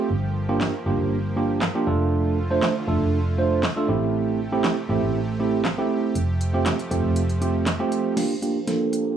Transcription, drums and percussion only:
0.61 snare, clap
1.62 snare, clap
2.63 snare, clap
3.63 snare, clap
4.64 snare, clap
5.65 snare, clap
6.15 closed hi-hat
6.41 closed hi-hat
6.66 snare, clap, closed hi-hat
6.79 closed hi-hat
6.91 closed hi-hat
7.16 closed hi-hat
7.29 closed hi-hat
7.42 closed hi-hat
7.67 snare, clap, closed hi-hat
7.92 closed hi-hat
8.17 snare, closed hi-hat, crash
8.42 closed hi-hat
8.67 snare, closed hi-hat
8.93 closed hi-hat

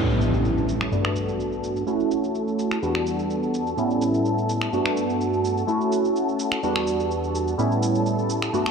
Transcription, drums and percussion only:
0.10 shaker
0.21 shaker
0.34 shaker
0.45 shaker
0.58 shaker
0.69 shaker
0.81 finger snap, shaker
0.92 shaker
1.05 finger snap, shaker
1.16 shaker
1.29 shaker
1.40 shaker
1.52 shaker
1.64 shaker
1.76 shaker
1.87 shaker
2.00 shaker
2.11 shaker
2.24 shaker
2.35 shaker
2.48 shaker
2.59 shaker
2.71 finger snap, shaker
2.83 shaker
2.95 finger snap, shaker
3.07 shaker
3.19 shaker
3.30 shaker
3.43 shaker
3.54 shaker
3.67 shaker
3.78 shaker
3.90 shaker
4.02 shaker
4.14 shaker
4.25 shaker
4.38 shaker
4.49 shaker
4.62 finger snap, shaker
4.73 shaker
4.86 finger snap, shaker
4.97 shaker
5.10 shaker
5.21 shaker
5.34 shaker
5.45 shaker
5.57 shaker
5.68 shaker
5.81 shaker
5.92 shaker
6.05 shaker
6.16 shaker
6.29 shaker
6.39 shaker
6.52 finger snap, shaker
6.63 shaker
6.76 finger snap, shaker
6.87 shaker
7.00 shaker
7.11 shaker
7.24 shaker
7.35 shaker
7.48 shaker
7.59 shaker
7.72 shaker
7.83 shaker
7.95 shaker
8.06 shaker
8.19 shaker
8.30 shaker
8.42 finger snap, shaker
8.54 shaker
8.66 finger snap, shaker

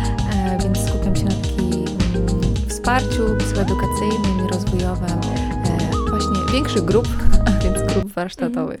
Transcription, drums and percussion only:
0.04 shaker
0.19 open hi-hat, low conga, shaker
0.32 kick, open hi-hat, shaker
0.47 shaker
0.60 shaker
0.75 open hi-hat, shaker
0.87 kick, open hi-hat, shaker
1.03 shaker
1.15 low conga, shaker
1.30 open hi-hat, shaker
1.44 kick, open hi-hat, shaker
1.58 open hi-hat, shaker
1.72 shaker
1.87 open hi-hat, shaker
2.00 kick, snare, open hi-hat, shaker
2.15 shaker
2.28 shaker
2.43 open hi-hat, low conga, shaker
2.56 kick, open hi-hat, shaker
2.71 shaker
2.85 shaker
2.99 open hi-hat, shaker
3.12 kick, open hi-hat, shaker
3.27 shaker
3.40 snare, shaker
3.55 open hi-hat, shaker
3.68 kick, open hi-hat, shaker
3.83 low conga, shaker
3.96 shaker
4.11 open hi-hat, shaker
4.24 kick, snare, open hi-hat, shaker
4.39 shaker
4.52 shaker
4.67 open hi-hat, low conga, shaker
4.79 kick, open hi-hat, shaker
4.95 shaker
5.08 shaker
5.23 open hi-hat, shaker
5.36 kick, open hi-hat, shaker
5.51 shaker
5.65 low conga, shaker
5.79 open hi-hat, shaker
5.92 kick, open hi-hat, shaker
6.07 shaker
6.20 shaker
6.35 open hi-hat, shaker
6.48 kick, snare, open hi-hat, shaker
6.63 shaker
6.76 shaker
6.91 open hi-hat, low conga, shaker
7.05 kick, open hi-hat, shaker
7.20 shaker
7.33 shaker
7.47 open hi-hat, shaker
7.61 kick, open hi-hat, shaker
7.76 shaker
7.89 snare, shaker

